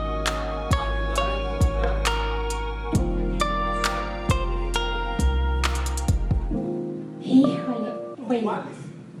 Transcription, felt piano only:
Already playing: D#3 G#3 A#3 C#4 F#4
2.93 D#3 G3 A#3
2.98 C4 F4
6.51 D#3 G#3 A#3
6.56 C4 E4
6.64 F4

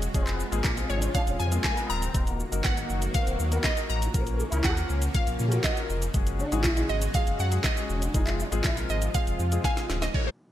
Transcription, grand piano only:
0.14 G#3 C4 F4 G#4
0.52 G#3 C4 F4 G#4
0.77 G#3 C4 F4 G#4
1.14 G#3 C4 F4 G#4
1.52 G#3 C4 F4 G#4
1.77 G#3 C4 F4 A#4
2.14 A#3 D#4 F#4 A#4
2.51 A#3 D#4 F#4 A#4
2.77 A#3 D#4 F#4 A#4
3.14 A#3 D#4 F#4 A#4
3.51 A#3 D#4 F#4 A#4
3.76 A#3 D#4 F#4 A#4
4.14 A#3 C#4 F4 A#4
4.51 A#3 C#4 F4 A#4
4.77 A#3 C#4 F4 A#4
5.14 A#3 C#4 F4 A#4
5.52 A#3 C#4 F4 A#4
5.77 A#3 C#4 F4 A#4
6.14 G#3 C#4 F#4 G#4
6.52 G#3 C#4 F#4 G#4
6.77 G#3 C#4 F#4 G#4
7.14 G#3 C#4 F#4 G#4
7.51 G#3 C#4 F#4 G#4
7.77 G#3 C#4 F#4 G#4
8.14 G#3 C4 F4 G#4
8.52 G#3 C4 F4 G#4
8.77 G#3 C4 F4 A#4
9.14 G#3 C4 F4 G#4
9.52 G#3 C4 F4 G#4
9.77 G#3 C4 F4 G#4
10.14 A#3 D#4 F#4 A#4

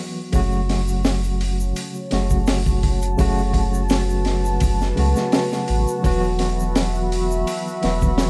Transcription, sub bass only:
0.34 F#1
2.12 F#1
3.19 F#1
4.62 F#1
4.98 C#2
5.69 A1
6.04 E1
7.84 E1

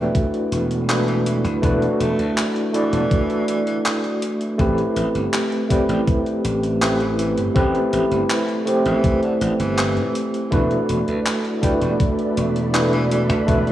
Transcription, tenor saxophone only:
1.08 E3
1.26 E3
2.00 A3
2.74 E3
3.48 E3
3.67 E3
5.71 G3
5.89 G3
7.00 E3
7.19 E3
8.85 E3
9.23 D3
9.41 D3
9.60 E3
11.63 G3
11.82 G3
12.93 E3
13.11 E3

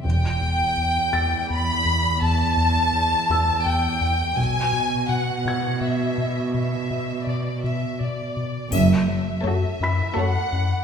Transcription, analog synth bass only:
0.05 E2
0.41 E2
0.77 E2
1.13 E2
1.50 E2
1.85 E2
2.22 E2
2.57 E2
2.93 E2
3.30 E2
3.66 E2
4.01 E2
4.37 B2
4.73 B2
5.09 B2
5.45 B2
5.81 B2
6.18 B2
6.54 B2
6.91 B2
7.27 B2
7.64 B2
8.01 B2
8.37 B2
8.72 F#2
9.08 F#3
9.44 F#2
9.80 F#2
10.16 F#2
10.52 F#2

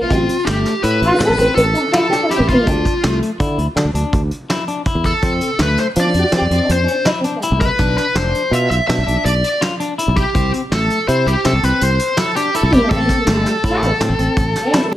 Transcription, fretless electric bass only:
0.11 A1
0.47 G1
0.84 A2
1.02 A1
1.20 A2
1.30 A1
1.39 A1
1.57 A1
2.40 A1
2.67 D2
3.04 C2
3.40 D3
3.58 D2
3.76 D3
3.85 D2
3.94 D2
4.13 D2
4.95 E2
5.23 F2
5.59 D2
5.96 F3
6.14 F2
6.32 F3
6.41 F2
6.50 F2
6.69 F2
7.52 C2
7.79 B1
8.15 F1
8.51 B2
8.70 B1
8.89 B2
8.98 B1
9.08 B1
9.25 B1
10.08 B1
10.35 C2
10.72 A1
11.08 C3
11.26 C2
11.45 C3
11.53 C2
11.63 C2
11.82 C2
12.63 C2
12.91 A1
13.27 G1
13.64 A2
13.82 A1
14.01 A2
14.09 A1
14.19 A1
14.37 A1

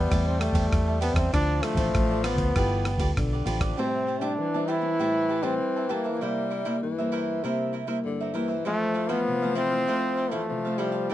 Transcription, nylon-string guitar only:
0.11 A2 G3 C4 E4
0.55 G3 C4 E4
0.73 E3
1.02 G3 C4 E4
1.33 D3 F3 C4 E4
1.77 F3 C4 E4
1.94 A2
2.24 F3 C4 E4
2.55 G3 B3 F4 A4
2.99 B3 F4 A4
3.17 D3
3.46 B3 F4 A4
3.78 A2 G3 C4 E4
4.21 G3 C4 E4
4.39 E3
4.54 G3 C4 E4
4.81 G3 C4 E4
4.99 A2 G3 C4 E4
5.43 G3 C4 E4
5.60 E3
5.90 G3 C4 E4
6.22 C3 G3 A#3 E4
6.65 G3 A#3 E4
6.83 G2
6.99 G3 A#3 E4
7.43 C3 G3 A#3 E4
7.87 G3 A#3 E4
8.05 G2
8.35 G3 A#3 E4
8.66 F2 E3 A3 C4
9.10 E3 A3 C4
9.28 C3
9.43 E3 A3 C4
9.71 E3 A3 C4
9.89 F2 A3 C4
10.33 E3 A3 C4
10.51 C3
10.67 A3 C4

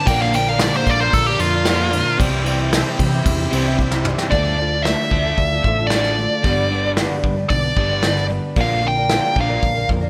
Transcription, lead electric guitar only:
0.07 G5
0.22 F5
0.36 G5
0.49 F5
0.62 D5
0.77 C5
0.89 D5
1.00 C5
1.14 A4
1.26 G4
1.40 F4
4.31 D5
4.82 E5
5.87 D5
7.49 D5
8.61 F5
8.88 G5
9.41 F5

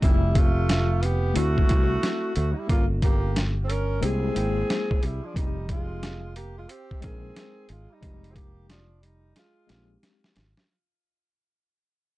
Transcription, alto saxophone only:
0.04 E4
0.38 F4
1.05 G4
1.38 F#4
2.38 F#4
2.54 D#4
2.59 E4
2.72 F4
3.05 G4
3.67 A4
3.72 A#4
4.06 G#4
5.05 E4
5.26 D4
5.38 D#4
5.72 F4
6.37 G4
6.59 F4
6.71 G4
7.05 G#4
7.72 F4
7.94 D#4
8.34 G#4
8.38 G4
8.72 D4
9.05 D#4
9.39 F4

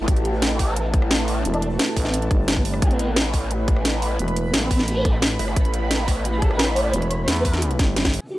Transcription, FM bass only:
1.45 E1
1.96 A1
2.31 G1
4.19 E1
4.54 A1
6.94 E1
7.28 E2
7.79 G1

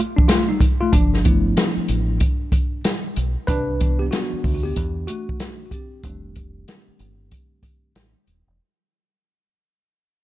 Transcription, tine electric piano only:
0.17 F3 D4
0.28 A3 F4
0.49 G3 D#4
0.81 A3 F4
0.93 F3 D4
1.25 F3 A3 B3 E4
3.47 D4 B4
3.80 E3 B3 D4
3.99 B3 G4
4.11 B3 F#4
4.54 F#4
4.63 B3 G4
5.07 A3 F#4
5.66 F#4
5.71 C4 G4
6.04 D#3 G3 A3 D4

